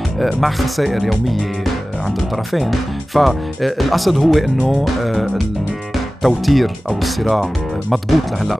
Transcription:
<<
  \new Staff \with { instrumentName = "Slap bass" } { \clef bass \time 4/4 \key ees \mixolydian \tempo 4 = 112 aes,,8 aes,,8 r8 c,8 r16 aes,,16 aes,8 aes,16 r16 aes,,16 ces,16 | bes,,8 r16 bes,,16 r16 des,16 r16 f,16 ees,8 r8. bes,,16 aes,,16 a,,16 | aes,,8 aes,,8 r8 c,8 r16 aes,,16 aes,8 aes,16 r16 aes,,16 ces,16 | bes,,8 r16 bes,,16 r16 des,16 r16 f,16 ees,8 r8. bes,,16 aes,,16 a,,16 | }
  \new DrumStaff \with { instrumentName = "Drums" } \drummode { \time 4/4 <hh bd>8 hh16 hh16 <hc bd sn>16 hh16 hh16 hh16 <hh bd>16 hh16 hh16 hh16 <hc bd sn>8 hho16 hh16 | <hh bd>16 hh16 hh16 hh16 <hc bd sn>8 hh16 hh16 <hh bd>8 hh16 hh16 <hc bd sn>8 hho16 hh16 | <hh bd>16 hh16 hh16 hh16 <hc bd sn>16 hh16 hh16 hh16 <hh bd>16 hh16 hh16 hh16 <hc bd sn>8 hho16 hh16 | <hh bd>8 hh16 hh16 <hc bd sn>8 hh16 hh16 <hh bd>16 hh16 hh16 hh16 <hc bd sn>16 hh16 hho16 hh16 | }
>>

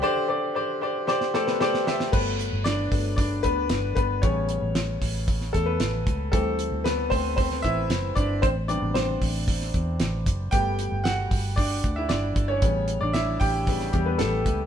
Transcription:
<<
  \new Staff \with { instrumentName = "Upright piano" } { \time 4/4 \key g \major \tempo 4 = 114 << { <g' c'' d''>8 <g' c'' d''>8 <g' c'' d''>8 <g' c'' d''>8 <g' c'' d''>8 <g' c'' d''>8 <g' c'' d''>8 <g' c'' e''>8 | r1 | r1 | r1 |
r1 | r1 | r1 | } \\ { r2 r8 <a a'>16 <b b'>16 <a a'>4 | b'4 <d' d''>4 <d' d''>8 <b b'>4 <b b'>8 | <cis' cis''>2 r8 <a a'>16 <b b'>4~ <b b'>16 | <a a'>4 <b b'>8 <c' c''>8 <c' c''>8 <e' e''>4 <d' d''>8 |
<c' c''>8 <d' d''>8 <c' c''>4 r2 | <g' g''>4 <fis' fis''>4 <d' d''>8. <e' e''>16 <d' d''>8. <cis' cis''>16~ | <cis' cis''>8. <d' d''>16 <e' e''>8 <g' g''>4 <g g'>16 <b b'>16 <a a'>4 | } >> }
  \new Staff \with { instrumentName = "Upright piano" } { \clef bass \time 4/4 \key g \major d4. r2 r8 | <fis a b>4. <fis a b>8 r2 | <cis g b>1 | <e g c'>1 |
r8 <c g b>8 r2. | <g a b>1 | <cis g b>8 r4. <cis g b>8 r4. | }
  \new Staff \with { instrumentName = "Fingered electric bass" } { \clef bass \time 4/4 \key g \major r1 | g,,8. g,,8. g,,4 d,8 g,,8 g,,8 | a,,8. a,,8. a,,4 e,8 a,,8 cis,8 | d,8. d,8. d,4 a,,8 fis,,8 g,,8 |
a,,8. a,,8. a,,4 e,8 a,,8 fis,,8 | g,,8. g,,8. g,,4 d,8 g,,8 g,,8 | a,,8. a,,8. a,,4 e,8 a,,8 cis,8 | }
  \new DrumStaff \with { instrumentName = "Drums" } \drummode { \time 4/4 r4 r4 sn16 sn16 sn16 sn16 sn16 sn16 sn16 sn16 | <cymc bd>8 <hho hhp>8 <hho hhp sn>8 <hho hhp bd>8 <hho hhp bd>8 <hho hhp bd>8 <hho hhp sn>8 <hho hhp bd>8 | <hho hhp bd>8 <hho hhp>8 <hho hhp sn>8 <hho hhp bd>8 <hho hhp bd>16 sn16 <hho hhp bd>8 <hho hhp sn>8 <hho hhp bd>8 | <hho hhp bd>8 <hho hhp>8 <hho hhp sn>8 <hho hhp bd>8 <hho hhp bd>16 sn16 <hho hhp bd>8 <hho hhp sn>8 <hho hhp bd>8 |
<hho hhp bd>8 <hho hhp>8 <hho hhp sn>8 <hho hhp bd>8 <hho hhp bd>16 sn16 <hho hhp bd>8 <hho hhp sn>8 <hho hhp bd>8 | <hho hhp bd>8 <hho hhp>8 <hho hhp sn>8 <hho hhp bd>8 <hho hhp bd>8 <hho hhp bd>8 <hho hhp sn>8 <hho hhp bd>8 | <hho hhp bd>8 <hho hhp>8 <hho hhp sn>8 <hho hhp bd>8 <hho hhp bd>16 sn16 <hho hhp bd>8 <hho hhp sn>8 <hho hhp bd>8 | }
>>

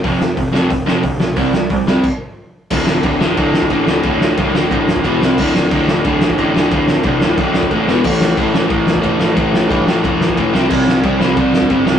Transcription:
<<
  \new Staff \with { instrumentName = "Overdriven electric guitar" } { \clef bass \time 4/4 \key c \lydian \tempo 4 = 180 <f, c f>8 <f, c>8 <f, c>8 <f, c f>8 <f, c>8 <f, c f>8 <f, c>8 <f, c>8 | <c g c'>8 <c g>8 <c g>8 <c g c'>8 r2 | <d, a, d>4 <d, a, d>8 <d, a, d>8 <d, a, d>4 <d, a, d>8 <d, a, d>8 | <d, a, d>4 <d, a, d>8 <d, a, d>8 <d, a, d>4 <e, b, e>8 <c g c'>8 |
<d, a, d>4 <d, a, d>8 <d, a, d>8 <d, a, d>4 <d, a, d>8 <d, a, d>8 | <d, a, d>4 <d, a, d>8 <d, a, d>8 <d, a, d>4 <d, a, d>8 <e, b, e>8 | <a, e a>4 <a, e a>8 <a, e a>8 <a, e a>4 <a, e a>8 <a, e a>8 | <a, e a>4 <a, e a>8 <a, e a>8 <a, e a>4 <a, e a>8 <c g c'>8 |
<c g c'>4 <c g c'>8 <c g c'>8 <c g c'>4 <c g c'>8 <c g c'>8 | }
  \new Staff \with { instrumentName = "Picked electric bass" } { \clef bass \time 4/4 \key c \lydian f,,8 f,,8 f,,8 f,,8 f,,8 f,,8 d,8 b,,8 | c,8 c,8 c,8 c,8 r2 | d,,8 d,,8 d,,4 d,,8 a,,8 a,,8 d,,8 | d,,8 d,,8 c,8 d,,8 a,,8 d,,8 e,,8 c,8 |
d,,8 d,,8 d,,4 d,,8 a,,8 a,,8 d,,8 | d,,8 d,,8 c,8 d,,8 a,,8 d,,8 a,,8 e,,8 | a,,8 a,,8 a,,4 a,,8 e,8 e,,8 a,,8 | a,,8 a,,8 g,8 a,,8 e,,8 a,,8 e,,8 c,8 |
c,8 c,8 c,4 c,8 g,8 g,,8 c,8 | }
  \new DrumStaff \with { instrumentName = "Drums" } \drummode { \time 4/4 <hho bd>8 sn8 <hho bd>8 sn8 <hho bd>8 sn8 <hho bd>8 sn8 | <hho bd>8 sn8 <hho bd>8 sn8 <cymc bd>4 r4 | <cymc bd>8 sn8 <bd cymr>8 sn8 <bd cymr>8 sn16 bd16 <bd cymr>8 sn8 | <bd cymr>8 sn8 <bd cymr>8 sn8 <bd cymr>8 sn16 bd16 <bd cymr>8 sn8 |
<cymc bd>8 sn8 <bd cymr>8 sn8 <bd cymr>8 sn16 bd16 <bd cymr>8 sn8 | <bd cymr>8 sn8 <bd cymr>8 sn8 <bd cymr>8 sn16 bd16 <bd cymr>8 sn8 | <cymc bd>8 sn8 <bd cymr>8 sn8 <bd cymr>8 sn16 bd16 <bd cymr>8 sn8 | <bd cymr>8 sn8 <bd cymr>8 sn8 <bd cymr>8 sn16 bd16 <bd cymr>8 sn8 |
<cymc bd>8 sn8 <bd cymr>8 sn8 <bd cymr>8 sn16 bd16 <bd cymr>8 sn8 | }
>>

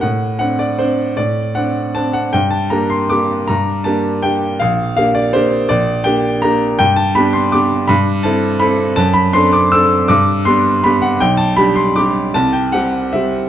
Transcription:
\new Staff \with { instrumentName = "Grand piano" } { \time 3/4 \key g \minor \tempo 4 = 160 << { fis''4 fis''8 d''8 c''4 | d''4 fis''4 a''8 fis''8 | g''8 a''8 bes''8 c'''8 d'''4 | bes''4 a''4 g''4 |
f''4 f''8 d''8 c''4 | d''4 g''4 bes''8 r8 | \key g \major g''8 a''8 b''8 c'''8 d'''4 | b''4 a''4 b''4 |
a''8 b''8 c'''8 d'''8 e'''4 | d'''4 c'''4 b''8 fis''8 | g''8 a''8 b''8 c'''8 d'''4 | a''8 g''8 fis''4 e''4 | } \\ { a,4 <c' d'>4 <c' d'>4 | a,4 <c' d'>4 <c' d'>4 | g,4 <bes d' g'>4 <bes d' g'>4 | g,4 <bes d' g'>4 <bes d' g'>4 |
bes,,4 <bes d' g'>4 <bes d' g'>4 | bes,,4 <bes d' g'>4 <bes d' g'>4 | g,4 <b d' g'>4 <b d' g'>4 | g,4 <c' e' a'>4 <c' e' a'>4 |
fis,4 <c' d' a'>4 <c' d' a'>4 | g,4 <b d' g'>4 <b d' g'>4 | b,,4 <g d' g'>4 <g d' g'>4 | c,4 <g c' g'>4 <g c' g'>4 | } >> }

